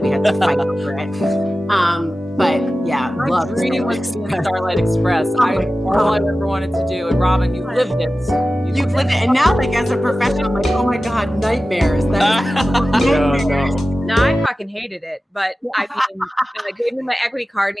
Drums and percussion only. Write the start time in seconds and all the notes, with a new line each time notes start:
9.46 kick, closed hi-hat
9.86 closed hi-hat
10.25 closed hi-hat
10.63 cross-stick, closed hi-hat
11.03 closed hi-hat
11.42 closed hi-hat
11.81 kick, closed hi-hat
12.21 closed hi-hat
12.60 closed hi-hat
12.99 cross-stick, closed hi-hat
13.39 closed hi-hat
13.78 closed hi-hat
14.16 kick, closed hi-hat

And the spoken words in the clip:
We had to fight over it. Um, but yeah, My loved dream was Starlight to be in Starlight Express. Oh I all I ever wanted to do. And Robyn, you've lived it. You've lived it, and now, like as a professional, I'm like, oh my god, nightmares. That is Yeah, nightmares. no. No, I fucking hated it, but I mean, it gave me my equity card and